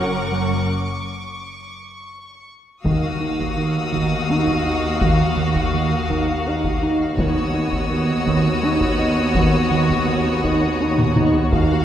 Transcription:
Already playing: F#1 F#2 F#3 C#4 A#4 F#5 C#6 D6
0.31 F#3
2.84 D#2 D#3 A#3 F#4 F5 D#6 E6, taiko
3.20 D#3
3.40 taiko
3.57 D#3
3.92 D#3, taiko
4.29 D#4
4.47 taiko
4.66 D#4
5.01 D#3, taiko
5.37 D#3
5.55 taiko
5.74 D#3
6.10 D#3, taiko
6.46 D#4
6.64 taiko
6.83 D#4
7.17 D#2 D#3 B3 F#4 C#5 D#6 E6, taiko
7.54 D#3
7.72 taiko
7.90 D#3
8.26 D#3, taiko
8.63 D#4
8.81 taiko
8.99 D#4
9.34 D#3, taiko
9.71 D#3
9.89 taiko
10.08 D#3
10.43 D#3, taiko
10.80 D#4
10.98 taiko mid
11.16 D#4, taiko mid
11.34 taiko low
11.51 D#2 D#3 A#3 F#4 F5 A#5, taiko

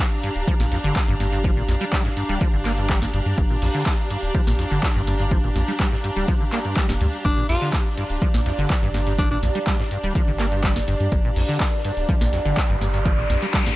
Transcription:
Already playing: D4 G4 F5 A#5
0.12 closed hi-hat
0.23 G2, open hi-hat, shaker
0.36 D1, closed hi-hat
0.48 F3, kick, closed hi-hat, shaker
0.60 A#1 A#2, snare, closed hi-hat
0.72 F2, snare, open hi-hat, shaker
0.84 G1 D3, closed hi-hat
0.96 G3, kick, snare, clap, closed hi-hat, shaker
1.08 G1 G2, closed hi-hat
1.20 G2, snare, open hi-hat, shaker
1.32 G2, closed hi-hat
1.44 F3, kick, closed hi-hat, shaker
1.57 A#2, closed hi-hat
1.68 A#1 F2, snare, open hi-hat, shaker
1.81 G3, closed hi-hat
1.93 G3, kick, snare, clap, closed hi-hat, shaker
2.05 G#2, snare, closed hi-hat
2.17 G2, open hi-hat, shaker
2.29 D1 G3, closed hi-hat
2.41 F3, kick, closed hi-hat, shaker
2.53 G1 D3, closed hi-hat
2.65 A#3, snare, clap, open hi-hat, shaker
2.78 G2, closed hi-hat
2.89 G3, kick, snare, clap, closed hi-hat, shaker
3.02 G2, snare, closed hi-hat
3.14 G1 G2, open hi-hat, shaker
3.26 G2, closed hi-hat
3.38 G1 G2, kick, closed hi-hat, shaker
3.50 A#2, closed hi-hat
3.62 A#1 F2, open hi-hat
3.74 D3, closed hi-hat
3.86 kick, snare, clap, closed hi-hat, shaker
3.99 closed hi-hat
4.10 G2, open hi-hat, shaker
4.23 D1, closed hi-hat
4.35 F3, kick, closed hi-hat, shaker
4.47 A#1 A#2, snare, closed hi-hat
4.58 F2, snare, open hi-hat, shaker
4.71 G1 D3, closed hi-hat
4.83 G3, kick, snare, clap, closed hi-hat, shaker
4.96 G1 G2, closed hi-hat
5.07 G2, snare, open hi-hat, shaker
5.20 G2, closed hi-hat
5.31 F3, kick, closed hi-hat, shaker
5.44 A#2, closed hi-hat
5.55 A#1 F2, snare, open hi-hat, shaker
5.68 G3, closed hi-hat
5.79 G3, kick, snare, clap, closed hi-hat, shaker
5.92 G#2, snare, closed hi-hat
6.04 G2, open hi-hat, shaker
6.16 D1 G3, closed hi-hat
6.28 F3, kick, closed hi-hat, shaker
6.41 D3, closed hi-hat
6.52 A#3, snare, clap, open hi-hat, shaker
6.65 G2, closed hi-hat
6.76 G3, kick, snare, clap, closed hi-hat, shaker
6.89 F1 G2, snare, closed hi-hat
7.01 D2 G2, open hi-hat, shaker
7.13 closed hi-hat
7.25 G1 G2 D4 D5, kick, closed hi-hat, shaker
7.37 A#2, closed hi-hat
7.49 A#1 F2 F4, open hi-hat
7.62 D3, closed hi-hat
7.72 kick, snare, clap, closed hi-hat, shaker
7.86 closed hi-hat
7.97 G2, open hi-hat, shaker
8.10 D1, closed hi-hat
8.21 F3, kick, closed hi-hat, shaker
8.34 A#1 A#2, snare, closed hi-hat
8.45 F2, snare, open hi-hat, shaker
8.58 G1 D3, closed hi-hat
8.70 G3, kick, snare, clap, closed hi-hat, shaker
8.83 G1 G2, closed hi-hat
8.94 G2, snare, open hi-hat, shaker
9.07 G2, closed hi-hat
9.19 F3 D4, kick, closed hi-hat, shaker
9.31 A#2 D4, closed hi-hat
9.43 A#1 F2, snare, open hi-hat, shaker
9.55 G3, closed hi-hat
9.67 G3, kick, snare, clap, closed hi-hat, shaker
9.79 G#2, snare, closed hi-hat
9.91 G2, open hi-hat, shaker
10.04 D1 G3, closed hi-hat
10.15 F3, kick, closed hi-hat, shaker
10.28 G1 D3, closed hi-hat
10.39 A#3, snare, clap, open hi-hat, shaker
10.52 G2, closed hi-hat
10.64 G3, kick, snare, clap, closed hi-hat, shaker
10.76 G2, snare, closed hi-hat
10.88 G1 G2, open hi-hat, shaker
11.00 G2, closed hi-hat
11.12 G1 G2, kick, closed hi-hat, riser, shaker
11.24 A#2, closed hi-hat
11.36 A#1 F2, open hi-hat
11.49 D3, closed hi-hat
11.60 kick, snare, clap, closed hi-hat, shaker
11.73 closed hi-hat
11.85 G2, open hi-hat, shaker
11.97 D1, closed hi-hat
12.09 F3, kick, closed hi-hat, shaker
12.21 A#1 A#2, snare, closed hi-hat
12.33 F2, snare, open hi-hat, shaker
12.45 G1 D3, closed hi-hat
12.57 G3, kick, snare, clap, closed hi-hat, shaker
12.70 G1 G2, closed hi-hat
12.81 G2, snare, open hi-hat, shaker
12.94 G2, closed hi-hat
13.06 F3, kick, closed hi-hat, shaker
13.18 A#2, closed hi-hat
13.30 A#1 F2, snare, open hi-hat, shaker
13.42 G3, closed hi-hat
13.53 G3, kick, snare, clap, closed hi-hat, shaker
13.66 G#2, snare, closed hi-hat

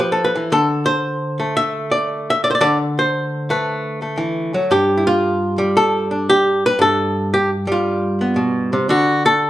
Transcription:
Already playing: G3 G4
0.00 F3 B4
0.12 A4
0.25 B4
0.36 E3
0.52 D3 A4
0.86 C5
1.40 A3
1.57 E5
1.91 D5
2.30 E5
2.44 D5
2.51 C5
2.55 D5
2.61 D3 D5
2.99 C5
3.50 A3 B4
4.02 A3
4.18 E3
4.54 F#3
4.71 G2 G4
4.97 E4
5.07 F4
5.58 G3
5.77 A4
6.11 D4
6.30 G4
6.66 B4
6.79 G2 A4
7.34 G4
7.67 G3
7.72 F4
8.21 B3
8.36 B2
8.73 C3
8.89 D3 F#4
9.26 A4

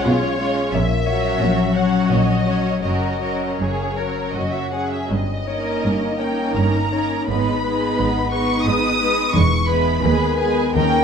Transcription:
Already playing: B2 G#3 B3 C#4 F4 C#5
0.04 B1 B2 F4 C#5
0.38 G#3 C#4 F4 C#5
0.73 A#1 A#2 E5
1.06 F#3 C#4 F#4 C#5
1.41 A#1 A#2 F#3
1.74 F#3 C#4 F#4 C#5 F#5
2.09 A#1 A#2 F#4 D#5
2.46 F#3 C#4 F#4 C#5
2.82 F#1 F#2 F#3 C#4 F#4 A#4 D#5
3.20 F#3 C#4 F#4 A#4 C#5
3.59 F#1 F#2 A#3 G#4 C#5
3.96 F#3 C#4 A#4 C#5
4.33 F#1 F#2 F#4 D#5
4.52 E5
4.72 F#3 C#4 G#4 C#5 F#5
4.91 E5
5.10 G1 G2 D#5
5.47 A#3 C#4 D#4 A#4 C#5
5.84 G1 G2 A#3
6.19 A#3 C#4 D#4 A#4 C#5 G5
6.55 G1 G2 D#4 A#5
6.91 A#3 C#4 D#4 A#4 C#5
7.28 G#1 G#2 G#3 B3 D#4 B4 B5
7.64 G#3 B3 D#4 B4
7.98 G#1 G#2 B3
8.32 G#3 B3 D#4 B4 C#6
8.65 G#1 G#2 D#4 D#6
8.99 G#3 B3 D#4 B4
9.32 E1 E2 E3 C#6
9.67 G#3 B3 E4 G#4 B4 B5
10.02 D#2 D#3 G#3 B3 G#4 B4
10.37 G#3 G#4 B4 G#5
10.41 B3
10.75 D#2 D#3 A#3 C#4 D#4 A#4 G5

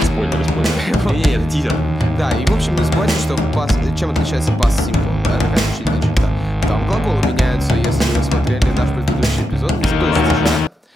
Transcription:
0.02 D#2, kick, floor tom
0.32 floor tom
0.48 floor tom
0.64 snare
0.93 A#1, floor tom
1.09 mid tom
1.24 D#2, kick, floor tom
1.70 floor tom
2.01 mid tom
2.31 floor tom
2.47 D#2, kick, floor tom
2.78 floor tom
2.92 floor tom
3.08 snare
3.38 floor tom
3.53 mid tom
3.69 D#2, kick, floor tom
4.16 floor tom
4.47 mid tom
4.62 G#1, kick
4.78 floor tom
4.93 G#1, floor tom
5.25 floor tom
5.40 floor tom
5.57 snare
5.85 D#2, floor tom
6.02 mid tom
6.16 G#1, kick, floor tom
6.63 floor tom
6.93 mid tom
7.23 floor tom
7.38 C#2, kick, floor tom
7.70 floor tom, mid tom
7.84 floor tom
8.00 snare
8.15 floor tom
8.31 floor tom
8.47 mid tom
8.62 C#2, kick, floor tom
8.77 floor tom
9.08 floor tom
9.23 snare, mid tom
9.38 mid tom
9.52 C#2
9.69 floor tom
9.83 D#2 D#3 A#3 D#4, kick, floor tom
10.00 muted clean electric guitar stroke
10.15 D#3 A#3 C#4 F#4, floor tom
10.30 floor tom
10.45 muted clean electric guitar stroke, snare

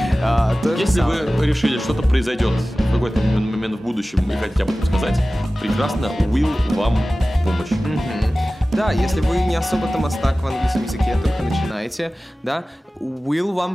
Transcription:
0.00 C2, muted overdriven electric guitar stroke, snare, closed hi-hat
0.11 B1 D#4 A4 C#5, kick, closed hi-hat, muted conga
0.24 muted overdriven electric guitar stroke, closed hi-hat
0.37 B1, muted overdriven electric guitar stroke, kick, closed hi-hat
0.50 D#4 A4 C#5, closed hi-hat
0.62 muted overdriven electric guitar stroke, snare, high conga
0.76 D#4 A4 C#5, closed hi-hat
0.88 A1, muted overdriven electric guitar stroke, kick, closed hi-hat, low conga
1.01 muted overdriven electric guitar stroke, kick, closed hi-hat
1.13 muted overdriven electric guitar stroke, muted upright bass stroke, closed hi-hat, muted conga
1.27 B1 D#4 A4 C#5
1.38 muted overdriven electric guitar stroke, closed hi-hat, muted conga
1.52 muted overdriven electric guitar stroke, closed hi-hat
1.63 muted overdriven electric guitar stroke, snare, high conga
1.77 D#4 A4 C#5, closed hi-hat
1.88 A1, muted overdriven electric guitar stroke, closed hi-hat, high conga
2.03 C2, muted overdriven electric guitar stroke, closed hi-hat
2.39 B1 D#4 A4 C#5, kick, snare, crash
2.78 B1 D#4 A4 C#5, kick, snare
3.16 B1 D#4 A4 C#5, kick, snare, crash
4.17 C#2, muted overdriven electric guitar stroke, kick, closed hi-hat, muted conga
4.30 F4 B4 D#5, closed hi-hat
4.42 muted overdriven electric guitar stroke, closed hi-hat
4.56 muted upright bass stroke, muted overdriven electric guitar stroke, kick, closed hi-hat
4.68 snare, high conga
4.81 D#2, muted overdriven electric guitar stroke, closed hi-hat
4.93 F4 B4 F5, kick, closed hi-hat, muted conga, low conga
5.07 B1, muted overdriven electric guitar stroke, closed hi-hat
5.18 F4 B4 D#5, muted upright bass stroke, kick, closed hi-hat, muted conga
5.33 G#1, closed hi-hat
5.43 muted overdriven electric guitar stroke, closed hi-hat, muted conga
5.56 F4 B4 D#5, closed hi-hat
5.68 G#1 F4 B4 D#5, snare, high conga
5.82 closed hi-hat
5.93 D2, muted overdriven electric guitar stroke, open hi-hat, high conga
6.05 F4 B4 F5, snare, closed hi-hat
6.20 C#2, kick, closed hi-hat, muted conga
6.33 closed hi-hat
6.44 F4 B4 D#5, closed hi-hat
6.59 muted upright bass stroke, kick, closed hi-hat
6.69 muted overdriven electric guitar stroke, snare, high conga
6.84 B1, muted overdriven electric guitar stroke, closed hi-hat
6.96 F4 B4 D#5, kick, closed hi-hat
7.10 D#2, muted overdriven electric guitar stroke, closed hi-hat
7.20 F4 B4 D#5, muted upright bass stroke, kick, closed hi-hat, muted conga
7.35 D#2, muted overdriven electric guitar stroke, closed hi-hat
7.45 F4 B4 F5, closed hi-hat, muted conga, low conga
7.60 muted overdriven electric guitar stroke, closed hi-hat
7.71 G#1, muted overdriven electric guitar stroke, snare, high conga
7.85 muted overdriven electric guitar stroke, closed hi-hat
7.96 E2 F4 B4 F5, open hi-hat, high conga
8.10 muted overdriven electric guitar stroke, closed hi-hat
8.22 D#2, muted overdriven electric guitar stroke, kick, closed hi-hat, muted conga
8.36 G4 C#5 F#5, closed hi-hat
8.48 muted overdriven electric guitar stroke, closed hi-hat
8.61 muted upright bass stroke, muted overdriven electric guitar stroke, kick, closed hi-hat
8.72 snare, high conga
8.87 G2, muted overdriven electric guitar stroke, closed hi-hat
8.98 G4 C#5 G5, kick, closed hi-hat, muted conga, low conga
9.11 D#2, muted overdriven electric guitar stroke, closed hi-hat
9.22 G4 C#5 F#5, muted upright bass stroke, kick, closed hi-hat, muted conga
9.37 C#2, closed hi-hat
9.48 muted overdriven electric guitar stroke, closed hi-hat, muted conga
9.61 G4 C#5 F#5, closed hi-hat
9.73 C#2 G4 C#5 F#5, snare, high conga
9.87 closed hi-hat
9.99 E2, muted overdriven electric guitar stroke, open hi-hat, high conga
10.12 G4 C#5 G5, snare, closed hi-hat
10.25 D#2, kick, closed hi-hat, muted conga
10.38 closed hi-hat
10.50 G4 C#5 F#5, closed hi-hat
10.63 muted upright bass stroke, kick, closed hi-hat
10.75 muted overdriven electric guitar stroke, snare, high conga
10.89 C#2, muted overdriven electric guitar stroke, closed hi-hat
10.99 G4 C#5 F#5, kick, closed hi-hat, muted conga
11.13 D#2, muted overdriven electric guitar stroke, closed hi-hat
11.25 G4 C#5 F#5, muted upright bass stroke, kick, closed hi-hat, muted conga
11.39 D#2, muted overdriven electric guitar stroke, closed hi-hat
11.50 G4 C#5 G5, closed hi-hat, muted conga, low conga
11.64 muted overdriven electric guitar stroke, closed hi-hat

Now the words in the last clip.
А, Если вы решили, что-то произойдет в какой-то момент в будущем и хотите об этом сказать, прекрасно, will вам в помощь. Да, если вы не особо там остак в английском языке, только начинаете, да, will вам